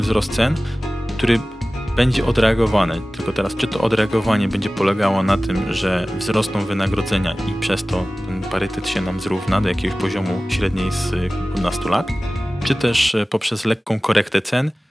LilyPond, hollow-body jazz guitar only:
\new Staff \with { instrumentName = "Hollow-body jazz guitar" } { \time 5/4 \key fis \major \tempo 4 = 114 r8 <ais eis' gis'>8. r16 <ais eis' gis'>8. <ais eis' gis'>8. r16 <ais eis' gis'>8. <ais eis' gis'>8. r16 | <cis' dis' gis'>8. r16 <cis' dis' gis'>8. <cis' dis' gis'>8. r16 <cis' dis' gis'>8. r16 <cis' dis' gis'>8. <cis' dis' gis'>8 | r8 <b cis' gis'>8. r16 <b cis' gis'>8. <b cis' gis'>8. r16 <b cis' gis'>8. <b cis' gis'>8. r16 | <ais b fis'>8. r16 <ais b fis'>8. <ais b fis'>8. r16 <ais b fis'>8. r16 <ais b fis'>8. <ais b fis'>8 |
r8 <gis ais eis'>8. r16 <gis ais eis'>8. <gis ais eis'>8. r16 <gis ais eis'>8. <gis ais eis'>8. r16 | }